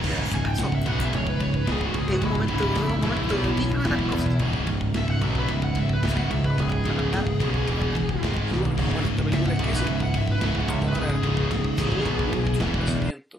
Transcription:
<<
  \new Staff \with { instrumentName = "Lead electric guitar" } { \time 4/4 \key cis \minor \tempo 4 = 110 r8 gis''16 g''16 fis''16 e''16 fis''16 e''16 cis''16 b'16 cis''16 b'16 gis'16 fis'16 gis'16 fis'16 | e'16 r16 e'8 e'2. | r4 e''16 fis''16 e''16 b'16 e''16 fis''16 e''16 b'16 e''16 fis''16 e''16 b'16 | gis'2. r4 |
r4 e''16 fis''16 e''16 b'16 e''16 fis''16 e''16 b'16 e''16 fis''16 e''16 b'16 | gis'2. r4 | }
  \new Staff \with { instrumentName = "Distorted electric guitar" } { \clef bass \time 4/4 \key cis \minor r1 | r1 | r1 | r1 |
<cis, gis, cis>2.~ <cis, gis, cis>8 <cis, gis, cis>8 | <cis, gis, cis>2 <b, fis b>4 <e, b, e>4 | }
  \new Staff \with { instrumentName = "Distorted electric guitar" } { \clef bass \time 4/4 \key cis \minor <cis, gis, cis>8 <cis, gis,>8 <cis, gis,>8 <cis, gis, cis>8 <cis, gis,>8 <cis, gis,>8 <cis, gis, cis>8 <cis, gis,>8 | <cis, gis,>8 <cis, gis, cis>8 <cis, gis,>8 <cis, gis, cis>8 <b, fis b>8 <b, fis>8 <e, b, e>8 <e, b,>8 | <cis, gis, cis>8 <cis, gis,>8 <cis, gis,>8 <cis, gis, cis>8 <cis, gis,>8 <cis, gis,>8 <cis, gis, cis>8 <cis, gis,>8 | <cis, gis,>8 <cis, gis, cis>8 <cis, gis,>8 <cis, gis, cis>8 <e, b, e>8 <e, b,>8 <gis, dis gis>8 <gis, dis>8 |
<cis, gis, cis>8 <cis, gis,>8 <cis, gis,>8 <cis, gis, cis>8 <cis, gis,>8 <cis, gis,>8 <cis, gis, cis>8 <cis, gis,>8 | <cis, gis,>8 <cis, gis, cis>8 <cis, gis,>8 <cis, gis, cis>8 <b, fis b>8 <b, fis>8 <e, b, e>8 <e, b,>8 | }
  \new Staff \with { instrumentName = "Distorted electric guitar" } { \clef bass \time 4/4 \key cis \minor <cis, gis, cis>8 <cis, gis,>8 <cis, gis,>8 <cis, gis, cis>8 <cis, gis,>8 <cis, gis,>8 <cis, gis, cis>8 <cis, gis,>8 | <cis, gis,>8 <cis, gis, cis>8 <cis, gis,>8 <cis, gis, cis>8 <b, fis b>8 <b, fis>8 <e, b, e>8 <e, b,>8 | <cis, gis, cis>8 <cis, gis,>8 <cis, gis,>8 <cis, gis, cis>8 <cis, gis,>8 <cis, gis,>8 <cis, gis, cis>8 <cis, gis,>8 | <cis, gis,>8 <cis, gis, cis>8 <cis, gis,>8 <cis, gis, cis>8 <e, b, e>8 <e, b,>8 <gis, dis gis>8 <gis, dis>8 |
<cis, gis, cis>8 <cis, gis,>8 <cis, gis,>8 <cis, gis, cis>8 <cis, gis,>8 <cis, gis,>8 <cis, gis, cis>8 <cis, gis,>8 | <cis, gis,>8 <cis, gis, cis>8 <cis, gis,>8 <cis, gis, cis>8 <b, fis b>8 <b, fis>8 <e, b, e>8 <e, b,>8 | }
  \new Staff \with { instrumentName = "Picked electric bass" } { \clef bass \time 4/4 \key cis \minor cis,,8 cis,,8 cis,,8 b,,8 cis,,4 cis,,8 cis,8 | cis,,8 cis,,8 cis,,8 ais,,8 b,,4 e,,8 e,8 | cis,,8 cis,,8 cis,,8 b,,8 cis,,4 cis,,8 cis,8 | cis,,8 cis,,8 cis,,8 b,,8 e,,4 gis,,8 b,,8 |
cis,,8 cis,,8 cis,,8 b,,8 cis,,4 cis,,8 cis,8 | cis,,8 cis,,8 cis,,8 a,,8 b,,4 e,,8 e,8 | }
  \new DrumStaff \with { instrumentName = "Drums" } \drummode { \time 4/4 <cymc bd>16 bd16 <bd cymr>16 bd16 <bd cymr sn>16 bd16 <bd cymr>16 bd16 <bd cymr>16 bd16 <bd cymr>16 bd16 <bd cymr sn>16 bd16 <bd cymr>16 bd16 | <bd cymr>16 bd16 <bd cymr>16 bd16 <bd cymr sn>16 bd16 <bd cymr>16 bd16 <bd cymr>16 bd16 <bd cymr>16 bd16 <bd cymr sn>16 bd16 <bd cymr>16 bd16 | <bd cymr>16 bd16 <bd cymr>16 bd16 <bd cymr sn>16 bd16 <bd cymr>16 bd16 <bd cymr>16 bd16 <bd cymr>16 bd16 <bd cymr sn>16 bd16 <bd cymr>16 bd16 | <bd cymr>16 bd16 <bd cymr>16 bd16 <bd cymr sn>16 bd16 <bd cymr>16 bd16 <bd cymr>16 bd16 <bd cymr>16 bd16 <bd cymr sn>16 bd16 sn16 tomfh16 |
<cymc bd>16 bd16 <bd cymr>16 bd16 <bd cymr sn>16 bd16 <bd cymr>16 bd16 <bd cymr>16 bd16 <bd cymr>16 bd16 <bd cymr sn>16 bd16 <bd cymr>16 bd16 | <bd cymr>16 bd16 <bd cymr>16 bd16 <bd cymr sn>16 bd16 <bd cymr>16 bd16 <bd cymr>16 bd16 <bd cymr>16 bd16 <bd cymr sn>16 bd16 <bd cymr>16 bd16 | }
>>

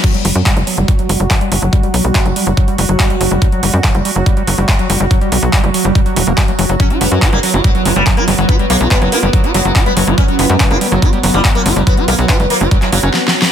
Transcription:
<<
  \new Staff \with { instrumentName = "Ambient pad" } { \time 4/4 \tempo 4 = 142 <fis fis'>1~ | <fis fis'>1~ | <fis fis'>1~ | <fis fis'>1 |
b1~ | b1~ | b1~ | b1 | }
  \new Staff \with { instrumentName = "Acid bass" } { \clef bass \time 4/4 fis16 g16 g16 fis16 g16 g16 fis16 g16 g16 fis16 g16 g16 fis16 g16 g16 fis16 | g16 g16 fis16 g16 r16 fis16 g16 g16 fis16 g16 g16 fis16 g16 g16 fis16 g16 | g16 fis16 g16 g16 fis16 g16 g16 fis16 g16 g16 fis16 g16 g16 fis16 g16 g16 | fis16 g16 g16 fis16 g16 g16 fis16 g16 g16 fis16 fis16 ais16 g16 fis16 fis16 fis16 |
fis16 fis'16 g16 fis16 fis'16 g16 fis16 fis'16 g16 fis16 fis'16 g16 fis16 fis'16 g16 fis16 | fis'16 g16 fis16 fis'16 g16 fis16 fis'16 g16 fis16 fis'16 g16 fis16 fis'16 g16 fis16 fis'16 | g16 fis16 fis'16 g16 fis16 fis'16 g16 fis16 fis'16 g16 fis16 fis'16 g16 fis16 fis'16 g16 | fis16 fis'16 g16 fis16 fis'16 g16 fis16 fis'16 g16 fis16 ais16 cis'16 r4 | }
  \new Staff \with { instrumentName = "Sitar" } { \clef bass \time 4/4 r1 | r1 | r1 | r1 |
cis'16 fis16 b16 fis16 fis16 ais16 fis16 fis16 fis16 fis16 fis16 g16 fis16 ais16 fis16 fis16 | b16 fis16 ais16 fis16 b16 fis16 ais16 fis16 fis16 fis16 fis16 fis16 fis16 b16 fis16 fis16 | cis'16 fis16 b16 fis16 fis16 ais16 fis16 fis16 fis16 fis16 fis16 g16 r16 ais16 fis16 fis16 | b16 fis16 ais16 fis16 b16 fis16 ais16 fis16 fis16 fis16 fis16 fis16 r4 | }
  \new Staff \with { instrumentName = "Analog synth bass" } { \clef bass \time 4/4 r8 fis,,16 fis,16 r16 fis,,16 r16 fis,,16 r8 fis,,16 fis,,16 r8 fis,,16 fis,,16 | r8 b,,16 b,,16 r16 fis,,16 r16 fis,,16 r8 fis,,16 fis,,16 r8 fis,,16 fis,,16 | r8 fis,,16 fis,16 r16 fis,,16 r16 fis,,16 r8 fis,,16 fis,,16 r8 fis,,16 fis,,16 | r8 b,,16 b,,16 r16 fis,,16 r16 fis,,16 r8 e,,16 e,,16 r8 fis,,16 fis,,16 |
r8 fis,,16 fis,16 r16 fis,,16 r16 fis,,16 r8 fis,,16 fis,,16 r8 fis,,16 fis,,16 | r8 b,,16 b,,16 r16 fis,,16 r16 fis,,16 r8 fis,,16 fis,,16 r8 fis,,16 fis,,16 | r8 fis,,16 fis,16 r16 fis,,16 r16 fis,,16 r8 fis,,16 fis,,16 r8 fis,,16 fis,,16 | r8 b,,16 b,,16 r16 fis,,16 r16 fis,,16 r8 fis,,16 fis,,16 r4 | }
  \new DrumStaff \with { instrumentName = "Drums" } \drummode { \time 4/4 <cymc hh bd>16 hh16 hho16 hh16 <hc hh bd>16 hh16 hho16 hh16 <hh bd>16 hh16 hho16 hh16 <hc hh bd>16 hh16 hho8 | <hh bd>16 hh16 hho16 hh16 <hc hh bd>16 hh16 hho16 hh16 <hh bd>16 hh16 hho16 hh16 <hc hh bd>16 hh16 hho16 hh16 | <hh bd>16 hh16 hho8 <hc hh bd>16 hh16 hho8 <hh bd>16 hh16 hho16 hh16 <hc hh bd>16 hh16 hho16 hh16 | <hh bd>16 hh16 hho16 hh16 <hc hh bd>16 hh16 hho8 <hh bd>16 hh16 hho8 <hc hh bd>16 hh16 hho16 hh16 |
<hh bd>16 hh16 hho16 hh16 <hc hh bd>16 hh16 hho16 hh16 <hh bd>16 hh16 hho16 hh16 <hc hh bd>16 hh16 hho16 hh16 | <hh bd>16 hh16 hho16 hh16 <hc hh bd>16 hh16 hho16 hh16 <hh bd>16 hh16 hho16 hh16 <hc hh bd>16 hh16 hho16 hh16 | <hh bd>16 hh16 hho8 <hc hh bd>16 hh16 hho16 hh16 <hh bd>16 hh16 hho16 hh16 <hc hh bd>16 hh16 hho16 hh16 | <hh bd>16 hh16 hho16 hh16 <hc hh bd>16 hh16 hho16 hh16 <hh bd>16 <hc hh>16 hho16 hh16 \tuplet 3/2 { sn8 sn8 sn8 } | }
>>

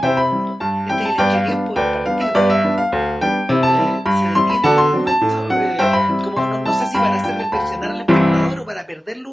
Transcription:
<<
  \new Staff \with { instrumentName = "Upright piano" } { \time 2/4 \key c \major \tempo 4 = 104 <c'' e'' g''>16 b''8. a''8 g''16 a''16 | <b' d'' g''>16 f''8. <b' d'' g''>8 f''16 e''16 | <g' b' d''>16 e''8 f''8. g''8 | r16 a''8. b''8 c'''16 b''16 |
<d'' fis'' a''>16 c'''8 a''8. fis''8 | <c'' e'' g''>16 b''8. <e'' g'' c'''>8 a''16 g''16 | <f'' g'' b''>8 g''16 a''16 <f'' g'' b''>4 | <c, g, e g c' e' c'''>8 r4. | }
  \new Staff \with { instrumentName = "Upright piano" } { \time 2/4 \key c \major <c e'>8 <g c' e'>8 g,8 <g c' e'>8 | <g, b>8 <g b d'>8 d,8 <g b d'>8 | <g, b>8 <g b d'>8 d,8 <g b d'>8 | <c e'>8 <g c' e'>8 g,8 <g c' e'>8 |
<d fis'>8 <fis c' d'>8 a,8 <fis c' d'>8 | g,8 <g c' e'>8 c8 <g c' e'>8 | <g, b>8 <g d' f'>8 d,8 <g d' f'>8 | r2 | }
>>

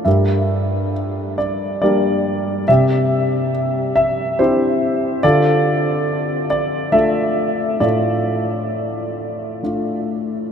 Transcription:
<<
  \new Staff \with { instrumentName = "Grand piano" } { \time 3/4 \key d \minor \tempo 4 = 70 << { e''4 r8 d''8 d''4 | e''4 r8 e''8 c''4 | d''4. d''8 e''4 | d''2 r4 | } \\ { <g' bes'>4. r8 <g' bes'>4 | g'4. r8 g'4 | <f' a'>4. r8 a'4 | <f' a'>2 r4 | } >> }
  \new Staff \with { instrumentName = "Grand piano" } { \time 3/4 \key d \minor g,2 <g bes d'>4 | c2 <c' d' e'>4 | d2 <a d' f'>4 | a,2 <a d' f'>4 | }
>>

